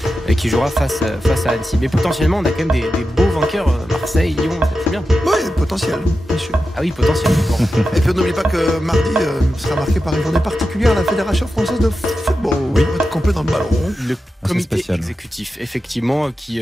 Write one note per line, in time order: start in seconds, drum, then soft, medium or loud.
0.04 cowbell soft
0.04 djembe slap medium
0.04 shekere medium
0.17 djembe slap soft
0.17 djembe tone medium
0.29 bombo low medium
0.29 djembe bass medium
0.42 bombo rim soft
0.53 cowbell soft
0.53 djembe slap medium
0.53 djembe tone medium
0.53 shekere soft
0.66 bombo rim soft
0.66 shekere soft
0.77 bombo rim medium
0.77 bombo low medium
0.90 cowbell soft
1.02 djembe slap medium
1.02 djembe tone medium
1.15 djembe slap soft
1.25 bombo low medium
1.25 cowbell medium
1.25 djembe slap soft
1.25 djembe bass medium
1.25 shekere medium
1.39 djembe tone medium
1.49 bombo rim medium
1.49 cowbell soft
1.49 djembe slap medium
1.73 bombo low medium
1.73 djembe tone medium
1.85 bombo rim soft
1.85 djembe slap soft
1.85 shekere soft
1.97 cowbell soft
1.97 djembe slap medium
1.97 shekere medium
2.10 bombo rim medium
2.10 djembe slap soft
2.10 djembe tone medium
2.21 bombo low medium
2.21 djembe bass medium
2.35 bombo rim soft
2.45 cowbell soft
2.45 djembe slap medium
2.45 djembe tone medium
2.45 shekere soft
2.58 bombo rim soft
2.58 shekere soft
2.70 bombo rim medium
2.70 bombo low medium
2.82 cowbell soft
2.94 djembe slap medium
2.94 djembe tone medium
3.07 djembe slap soft
3.17 bombo low medium
3.17 cowbell medium
3.17 djembe slap soft
3.17 djembe bass medium
3.17 shekere medium
3.32 djembe tone medium
3.42 bombo rim loud
3.42 cowbell soft
3.42 djembe slap medium
3.66 bombo low loud
3.66 djembe tone medium
3.79 bombo rim soft
3.79 djembe slap soft
3.79 shekere soft
3.90 cowbell soft
3.90 djembe slap medium
3.90 shekere medium
4.03 bombo rim medium
4.03 djembe slap soft
4.03 djembe tone medium
4.14 bombo low medium
4.14 djembe bass medium
4.27 bombo rim soft
4.38 cowbell soft
4.38 djembe slap medium
4.38 djembe tone medium
4.38 shekere soft
4.50 bombo rim soft
4.50 shekere soft
4.62 bombo rim medium
4.62 bombo low medium
4.75 cowbell soft
4.86 djembe slap medium
4.86 djembe tone medium
5.09 bombo low medium
5.09 cowbell medium
5.09 djembe slap soft
5.09 djembe bass medium
5.09 shekere medium
5.24 djembe tone medium
5.33 bombo rim loud
5.33 cowbell soft
5.33 djembe slap medium
5.33 shekere soft
5.57 bombo rim soft
5.57 bombo low medium
5.57 djembe tone medium
5.71 shekere soft
5.81 bombo rim soft
5.81 cowbell soft
5.81 djembe slap medium
5.81 shekere medium
5.93 bombo rim medium
6.05 bombo low medium
6.05 djembe bass medium
6.29 cowbell soft
6.29 djembe slap medium
6.29 djembe tone medium
6.29 shekere soft
6.43 djembe slap soft
6.43 shekere soft
6.54 bombo rim medium
6.54 bombo low medium
6.54 djembe bass soft
6.67 bombo rim soft
6.67 djembe bass soft
6.78 djembe slap medium
6.91 djembe slap medium
6.91 shekere soft
7.01 bombo low medium
7.01 cowbell medium
7.01 djembe slap soft
7.01 djembe bass medium
7.01 shekere medium
7.15 djembe tone medium
7.26 bombo rim medium
7.26 cowbell soft
7.26 djembe slap medium
7.49 bombo low medium
7.49 djembe tone medium
7.62 bombo rim soft
7.62 djembe slap soft
7.62 shekere soft
7.73 cowbell medium
7.73 djembe slap medium
7.73 shekere medium
7.85 bombo rim medium
7.85 djembe slap soft
7.85 djembe tone medium
7.96 bombo low medium
7.96 djembe bass medium
8.10 bombo rim soft
8.21 cowbell soft
8.21 djembe slap medium
8.21 djembe tone medium
8.21 shekere soft
8.33 bombo rim soft
8.33 shekere soft
8.45 bombo rim medium
8.45 bombo low medium
8.58 cowbell soft
8.68 djembe slap medium
8.68 djembe tone medium
8.82 djembe slap soft
8.92 bombo low loud
8.92 cowbell medium
8.92 djembe slap soft
8.92 djembe bass medium
8.92 shekere medium
9.05 djembe tone medium
9.16 bombo rim loud
9.16 cowbell medium
9.16 djembe slap medium
9.40 bombo low loud
9.40 djembe tone medium
9.53 bombo rim soft
9.53 djembe slap soft
9.53 shekere soft
9.64 cowbell soft
9.64 djembe slap medium
9.64 shekere medium
9.77 bombo rim medium
9.77 djembe slap soft
9.77 djembe tone medium
9.88 bombo low loud
9.88 djembe bass medium
10.02 bombo rim soft
10.12 cowbell medium
10.12 djembe slap medium
10.12 djembe tone medium
10.12 shekere soft
10.25 bombo rim soft
10.25 shekere soft
10.35 bombo rim medium
10.35 bombo low medium
10.51 cowbell soft
10.61 djembe slap medium
10.61 djembe tone medium
10.73 djembe slap soft
10.83 bombo low medium
10.83 cowbell medium
10.83 djembe slap soft
10.83 djembe bass medium
10.83 shekere medium
10.98 djembe tone medium
11.08 bombo rim loud
11.08 cowbell medium
11.08 djembe slap medium
11.32 bombo low loud
11.32 djembe tone medium
11.45 bombo rim soft
11.45 djembe slap soft
11.45 shekere soft
11.58 cowbell medium
11.58 shekere medium
11.68 bombo rim medium
11.68 djembe slap soft
11.68 djembe tone medium
11.79 bombo low loud
11.79 djembe bass medium
11.93 bombo rim soft
12.04 cowbell soft
12.04 djembe slap medium
12.04 djembe tone medium
12.04 shekere soft
12.16 bombo rim soft
12.16 shekere soft
12.27 bombo rim medium
12.27 bombo low medium
12.52 djembe slap medium
12.52 djembe tone medium
12.65 djembe slap soft
12.76 bombo low medium
12.76 cowbell medium
12.76 djembe slap soft
12.76 djembe bass medium
12.76 shekere medium
12.89 djembe slap soft
12.89 djembe tone medium
12.89 shekere soft
13.00 bombo rim loud
13.00 cowbell soft
13.00 djembe slap medium
13.24 bombo rim soft
13.24 bombo low medium
13.24 djembe slap soft
13.24 djembe tone medium
13.24 shekere soft
13.37 bombo rim soft
13.48 cowbell soft
13.48 djembe slap medium
13.48 shekere medium
13.60 bombo rim medium
13.60 djembe tone medium
13.60 shekere soft
13.71 bombo low loud
13.71 djembe bass medium
13.71 shekere soft
13.84 bombo rim soft